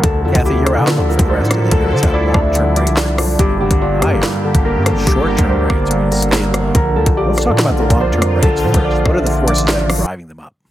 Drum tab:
HH |x--x--x-x--x--x-|x--x----x-xx--o-|x--x--x-x--x--x-|x--x----x-xx--x-|
CP |--------x-------|------------x---|--------x-------|------------x---|
SD |------r-o-----r-|------r-----o-r-|------r-o-----r-|------r-----o-r-|
BD |o--o-------o----|o--o--o---------|o--o-------o----|o--o--o---------|

HH |x--x--x-x--x--x-|x--x----x-xx--o-|
CP |--------x-------|------------x---|
SD |------r-o-----r-|------r-----o-r-|
BD |o--o-------o----|o--o--o---------|